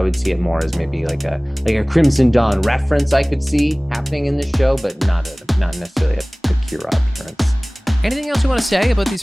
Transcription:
0.00 0.70 B1 medium
0.14 closed hi-hat soft
0.25 closed hi-hat medium
0.61 closed hi-hat soft
0.73 4.51 C#2 medium
0.73 closed hi-hat medium
1.09 closed hi-hat soft
1.20 closed hi-hat medium
1.57 closed hi-hat soft
1.68 closed hi-hat medium
2.04 closed hi-hat soft
2.16 closed hi-hat medium
2.52 closed hi-hat medium
2.63 closed hi-hat medium
3.00 closed hi-hat medium
3.11 closed hi-hat medium
3.23 closed hi-hat soft
3.47 closed hi-hat soft
3.59 closed hi-hat medium
3.71 closed hi-hat soft
3.95 closed hi-hat soft
4.06 closed hi-hat medium
4.42 closed hi-hat soft
4.54 kick loud
4.54 snare soft
4.54 closed hi-hat medium
4.78 open hi-hat loud
4.90 closed hi-hat medium
5.01 kick loud
5.01 snare soft
5.01 closed hi-hat medium
5.25 open hi-hat loud
5.38 closed hi-hat medium
5.49 kick loud
5.49 snare soft
5.49 closed hi-hat medium
5.73 open hi-hat loud
5.85 closed hi-hat medium
5.97 kick loud
5.97 snare medium
5.97 closed hi-hat medium
6.20 open hi-hat loud
6.33 closed hi-hat medium
6.44 kick loud
6.44 snare medium
6.44 closed hi-hat medium
6.68 open hi-hat loud
6.80 closed hi-hat medium
6.92 kick loud
6.92 snare medium
6.92 closed hi-hat medium
7.16 open hi-hat loud
7.28 closed hi-hat medium
7.39 kick loud
7.39 snare medium
7.39 closed hi-hat medium
7.63 open hi-hat loud
7.76 closed hi-hat soft
7.87 kick loud
7.87 snare medium
7.87 closed hi-hat medium
8.11 open hi-hat loud
8.23 closed hi-hat medium
8.35 kick loud
8.35 snare medium
8.35 closed hi-hat medium
8.58 snare medium
8.58 open hi-hat loud
8.71 closed hi-hat medium
8.82 kick loud
8.82 snare medium
8.82 closed hi-hat medium
9.06 snare medium
9.06 open hi-hat loud

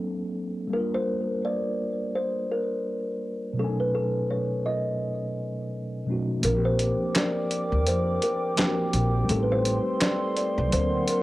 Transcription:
0.00 0.67 F#3 medium
0.00 0.68 A#3 medium
0.00 0.70 C4 medium
0.00 0.71 D4 medium
0.00 0.72 A4 medium
0.67 3.51 G3 medium
0.67 3.53 A#3 medium
0.73 3.54 D4 soft
0.73 3.56 F4 medium
0.73 0.94 A#4 medium
0.79 3.57 A#4 medium
0.94 1.46 C5 medium
1.45 2.18 D5 medium
2.15 2.52 C5 medium
2.52 3.18 A#4 medium
3.53 6.01 B2 medium
3.53 6.02 F#3 soft
3.58 6.04 A3 medium
3.58 6.05 C#4 medium
3.58 3.80 A4 medium
3.62 3.67 D4 soft
3.62 6.07 G#5 medium
3.69 6.09 D#4 medium
3.80 3.86 B4 medium
3.95 4.27 A4 medium
4.30 4.46 C#5 medium
4.66 5.68 D#5 medium
6.06 6.42 B2 medium
6.06 6.43 F#3 soft
6.06 6.44 A3 soft
6.06 6.44 C#4 medium
6.10 6.45 D#4 soft
6.10 6.45 F#4 medium
6.39 8.51 F3 medium
6.39 8.53 A#3 medium
6.43 6.91 A#1 medium
6.43 8.54 C4 medium
6.43 9.26 A#4 medium
6.43 6.65 A#4 loud
6.43 10.68 G5 medium
6.43 9.26 D6 medium
6.43 closed hi-hat medium
6.48 8.56 D4 medium
6.48 6.54 F4 medium
6.57 8.60 G4 medium
6.65 7.17 C5 medium
6.79 closed hi-hat medium
7.15 7.89 D5 medium
7.15 snare loud
7.15 clap medium
7.15 closed hi-hat medium
7.51 closed hi-hat medium
7.72 7.87 D2 medium
7.87 8.16 F2 loud
7.87 8.20 C5 medium
7.87 closed hi-hat medium
8.22 8.90 A#4 medium
8.22 closed hi-hat medium
8.56 9.28 F3 soft
8.56 9.29 A#3 soft
8.56 9.29 C4 soft
8.56 snare loud
8.56 clap medium
8.56 closed hi-hat medium
8.60 9.30 D4 soft
8.60 8.67 F#4 soft
8.68 9.34 G4 medium
8.93 9.23 A#1 loud
8.93 closed hi-hat medium
9.25 10.67 G3 medium
9.25 10.68 A3 medium
9.29 9.77 A1 loud
9.29 10.70 C4 medium
9.29 10.70 A4 medium
9.29 9.43 A4 medium
9.29 11.22 C6 medium
9.29 closed hi-hat medium
9.33 10.71 D#4 medium
9.33 10.72 G4 medium
9.43 9.50 B4 medium
9.52 10.03 C5 loud
9.65 closed hi-hat medium
10.01 10.36 D5 loud
10.01 snare loud
10.01 clap medium
10.01 closed hi-hat medium
10.37 10.74 D5 loud
10.37 closed hi-hat medium
10.58 10.70 C2 medium
10.68 11.22 F#3 medium
10.68 11.22 A#3 medium
10.68 11.22 A#4 medium
10.68 11.22 F#5 medium
10.72 11.02 D2 loud
10.72 11.22 C4 medium
10.72 11.22 D4 medium
10.72 10.89 C5 medium
10.72 closed hi-hat medium
10.79 11.22 A#4 medium
11.08 11.22 A#4 medium
11.08 closed hi-hat medium

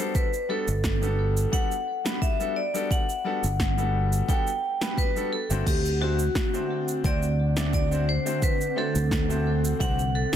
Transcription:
0.00 0.27 G3 medium
0.00 0.27 B3 medium
0.00 0.27 D4 medium
0.00 0.27 F#4 medium
0.00 0.28 A4 medium
0.00 0.13 C5 medium
0.15 0.51 B4 medium
0.15 kick loud
0.15 cabasa soft
0.33 cabasa soft
0.49 0.68 G3 medium
0.49 0.68 B3 medium
0.49 0.68 D4 medium
0.49 0.69 F#4 medium
0.49 1.56 A4 medium
0.49 0.69 A4 medium
0.68 1.45 G1 medium
0.68 cabasa medium
0.84 kick medium
0.84 snare medium
0.84 cabasa medium
1.01 1.49 G3 medium
1.01 1.49 B3 medium
1.01 1.49 D4 medium
1.01 1.49 F#4 medium
1.01 1.49 A4 medium
1.01 cabasa soft
1.37 cabasa medium
1.52 1.71 G3 medium
1.52 1.72 B3 medium
1.52 1.72 D4 medium
1.52 1.72 F#4 medium
1.52 1.72 A4 medium
1.52 2.24 F#5 loud
1.52 kick medium
1.52 cabasa medium
1.71 cabasa soft
2.04 2.34 G3 medium
2.04 2.34 B3 medium
2.04 2.34 D4 medium
2.04 2.34 F#4 medium
2.04 2.34 B4 loud
2.04 snare medium
2.04 cabasa medium
2.22 2.57 E5 loud
2.22 kick medium
2.22 cabasa soft
2.39 2.57 G3 medium
2.39 2.57 B3 medium
2.39 2.57 D4 medium
2.39 2.57 F#4 medium
2.39 2.58 A4 medium
2.39 cabasa soft
2.56 2.92 D5 medium
2.74 3.03 G3 medium
2.74 3.03 B3 medium
2.74 3.03 D4 medium
2.74 3.03 F#4 medium
2.74 3.04 A4 medium
2.74 cabasa medium
2.91 4.33 F#5 loud
2.91 kick medium
2.91 cabasa medium
3.09 cabasa soft
3.24 3.44 G3 medium
3.24 3.44 B3 medium
3.24 3.44 D4 medium
3.24 3.44 F#4 medium
3.24 3.45 A4 loud
3.44 4.21 G1 medium
3.44 cabasa medium
3.60 kick loud
3.60 snare medium
3.60 cabasa medium
3.77 4.24 G3 medium
3.77 4.25 B3 medium
3.77 4.25 D4 medium
3.77 4.25 F#4 medium
3.77 4.25 A4 medium
3.77 cabasa soft
4.13 cabasa medium
4.28 4.47 G3 medium
4.28 4.48 B3 medium
4.28 4.48 D4 medium
4.28 4.48 F#4 medium
4.28 4.48 A4 loud
4.28 4.94 G5 loud
4.28 kick loud
4.28 cabasa medium
4.47 cabasa soft
4.81 5.10 G3 medium
4.81 5.10 B3 medium
4.81 5.10 D4 medium
4.81 5.10 F#4 medium
4.81 5.10 B4 loud
4.81 snare medium
4.81 cabasa medium
4.98 5.30 B4 medium
4.98 kick loud
4.98 cabasa soft
5.15 5.33 G3 medium
5.15 5.33 B3 medium
5.15 5.33 D4 medium
5.15 5.33 F#4 medium
5.15 5.34 A4 medium
5.15 cabasa soft
5.33 5.68 A4 medium
5.50 5.62 G1 medium
5.50 5.79 A3 medium
5.50 5.79 C4 medium
5.50 5.79 D4 medium
5.50 5.79 F#4 medium
5.50 5.79 C5 medium
5.50 cabasa medium
5.67 6.27 D2 loud
5.67 10.36 D3 medium
5.67 10.36 C4 medium
5.67 5.99 G4 medium
5.67 10.36 F#5 loud
5.67 kick loud
5.67 crash medium
5.67 cabasa medium
5.85 cabasa soft
6.01 6.20 A3 medium
6.01 6.20 C4 medium
6.01 6.20 D4 medium
6.01 7.01 F#4 medium
6.01 6.20 F#4 medium
6.01 6.21 C5 medium
6.19 cabasa medium
6.35 kick loud
6.35 snare medium
6.35 cabasa medium
6.53 7.00 A3 medium
6.53 7.01 C4 medium
6.53 7.01 D4 medium
6.53 7.01 F#4 medium
6.53 7.01 C5 medium
6.53 cabasa soft
6.88 cabasa medium
7.04 8.17 D2 medium
7.04 7.23 A3 medium
7.04 7.23 C4 medium
7.04 7.24 D4 medium
7.04 7.24 F#4 medium
7.04 7.24 C5 loud
7.04 7.73 D5 medium
7.04 kick loud
7.04 cabasa medium
7.23 cabasa soft
7.56 7.85 A3 medium
7.56 7.86 C4 medium
7.56 7.86 D4 medium
7.56 7.86 F#4 medium
7.56 7.86 D5 medium
7.56 snare medium
7.56 cabasa medium
7.73 8.10 D5 loud
7.73 kick loud
7.73 cabasa soft
7.91 8.08 A3 medium
7.91 8.09 C4 medium
7.91 8.09 D4 medium
7.91 8.09 F#4 medium
7.91 8.09 C5 medium
7.91 cabasa soft
8.09 8.44 C5 medium
8.25 8.54 A3 medium
8.25 8.55 C4 medium
8.25 8.55 D4 medium
8.25 8.55 F#4 medium
8.25 8.55 C5 medium
8.25 cabasa medium
8.42 8.75 B4 loud
8.42 kick loud
8.42 cabasa medium
8.61 cabasa soft
8.76 8.95 A3 medium
8.76 8.96 C4 medium
8.76 8.96 D4 medium
8.76 8.96 F#4 medium
8.76 9.84 A4 loud
8.76 8.96 C5 loud
8.95 9.72 D2 medium
8.95 cabasa medium
9.11 kick loud
9.11 snare medium
9.11 cabasa medium
9.29 9.76 A3 medium
9.29 9.76 C4 medium
9.29 9.76 D4 medium
9.29 9.77 F#4 medium
9.29 9.77 C5 medium
9.29 cabasa soft
9.65 cabasa medium
9.79 10.24 C2 medium
9.79 9.99 A3 medium
9.79 9.99 C4 medium
9.79 9.99 D4 medium
9.79 10.00 F#4 medium
9.79 10.00 C5 loud
9.79 10.16 F#5 loud
9.79 kick loud
9.79 cabasa medium
9.99 cabasa soft
10.15 10.36 A4 medium
10.32 10.36 A3 medium
10.32 10.36 C4 medium

